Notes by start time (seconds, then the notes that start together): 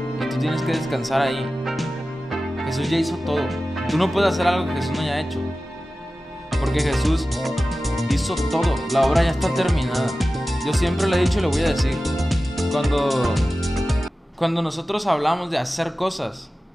Already playing: C3 A#3 D4 D#4 A4 C6
0.20 C3 A#3 C4 D#4 G4 D5
0.47 C4 D#4 A#4
0.61 snare
0.73 snare
1.13 C3 A#3 D#4 G4 D5
1.26 C4 D#4 A#4
1.66 C4 D#4 A#4
1.79 snare
2.31 F2 F3 A3 C4 D#4 F4 G4 A4 A5
2.57 D#4 F4 A4
2.84 snare
3.23 F2 A3 C4 D#4 C5
3.36 D#4 F4 A4
3.50 snare
3.76 D#4 F4 A4
3.89 snare
4.16 F2 A3 C4 D#4 A4
4.42 F2 A3 C4 D#4 F4 G4 A4
4.68 D#4 F4 A4
4.82 snare
4.94 snare
5.34 F2 A3 C4 D#4 G4
6.52 C2 A#3 D#4 G4 A#4 C5 D5 A#5 C6, kick, closed hi-hat, tambourine, cabasa
6.66 closed hi-hat, tambourine
6.79 open hi-hat, tambourine, cabasa
6.92 C2 D#4 G4 A#4 C5, closed hi-hat, tambourine, cabasa
7.05 kick, snare, closed hi-hat, tambourine, cabasa
7.19 closed hi-hat
7.32 C3, open hi-hat, tambourine, cabasa
7.44 A#3 D#4 A#4 D5, muted clean electric guitar stroke, closed hi-hat, tambourine, cabasa
7.57 C2 D#4 G4 A#4 C5, kick, closed hi-hat, tambourine, cabasa
7.71 snare, closed hi-hat, tambourine
7.84 A#1, open hi-hat, tambourine, cabasa
7.98 A#2, closed hi-hat, tambourine, cabasa
8.10 G2, kick, snare, closed hi-hat, tambourine, cabasa
8.24 closed hi-hat, tambourine
8.36 C2 A#3 D4 D#4 A4, muted clean electric guitar stroke, open hi-hat, tambourine, cabasa
8.51 closed hi-hat, tambourine, cabasa
8.62 A#3 D#4 G4 A#4 C5, kick, closed hi-hat, tambourine, cabasa
8.76 closed hi-hat, tambourine
8.90 open hi-hat, tambourine, cabasa
9.02 C2 D#4 G4 A#4 D#5, snare, closed hi-hat, tambourine, cabasa
9.16 kick, snare, closed hi-hat, tambourine, cabasa
9.29 closed hi-hat
9.42 C3 C5, open hi-hat, tambourine, cabasa
9.55 A#3 D#4 G4, muted clean electric guitar stroke, closed hi-hat, tambourine, cabasa
9.68 F2 D#4 G4 A#4 C5 D#5, kick, closed hi-hat, tambourine, cabasa
9.82 closed hi-hat, tambourine
9.95 A#2, open hi-hat, tambourine, cabasa
10.08 open hi-hat, tambourine, cabasa
10.20 G5, kick, snare, closed hi-hat, tambourine, cabasa
10.34 C3, closed hi-hat, tambourine
10.47 C2 A5, muted clean electric guitar stroke, open hi-hat, tambourine, cabasa
10.61 closed hi-hat, tambourine, cabasa
10.73 F2 A3 C4 D#4 F4 G4 A4 C5 F5 F6, kick, closed hi-hat, tambourine, cabasa
10.87 closed hi-hat, tambourine
10.99 open hi-hat, tambourine, cabasa
11.12 F2 D#4 F4 A4 C5, closed hi-hat, tambourine, cabasa
11.26 kick, snare, closed hi-hat, tambourine, cabasa
11.40 closed hi-hat
11.52 F1, open hi-hat, tambourine, cabasa
11.65 A3 C4 D#4 C5, muted clean electric guitar stroke, closed hi-hat, tambourine, cabasa
11.78 F2 D#4 F4 A4 C5, kick, closed hi-hat, tambourine, cabasa
11.91 snare, closed hi-hat, tambourine
12.05 D#2, open hi-hat, tambourine, cabasa
12.18 D#2, closed hi-hat, tambourine, cabasa
12.31 C2, kick, snare, closed hi-hat, tambourine, cabasa
12.45 closed hi-hat, tambourine
12.57 F2 A3 C4 D#4 A4, muted clean electric guitar stroke, open hi-hat, tambourine, cabasa
12.71 closed hi-hat, tambourine, cabasa
12.83 A3 C4 D#4 F4 G4 A4 C5 G5, kick, closed hi-hat, tambourine, cabasa
12.98 closed hi-hat, tambourine
13.10 open hi-hat, tambourine, cabasa
13.23 F2 D#4 F4 A4 C5, snare, closed hi-hat, tambourine, cabasa
13.36 kick, snare, closed hi-hat, tambourine, cabasa
13.50 closed hi-hat, tambourine
13.63 F1, open hi-hat, tambourine, cabasa
13.76 A3 C4 D#4 G4, muted clean electric guitar stroke, closed hi-hat, tambourine, cabasa
13.89 A2 D#4 F4 A4 D#5, kick, closed hi-hat, tambourine, cabasa
14.03 muted fingered electric bass stroke, closed hi-hat, tambourine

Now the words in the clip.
y tú tienes que descansar ahí. Jesús ya hizo todo. Tú no puedes hacer algo que Jesús no haya hecho. Porque Jesús hizo todo. La obra ya está terminada. Yo siempre le he dicho y le voy a decir. Cuando, cuando nosotros hablamos de hacer cosas,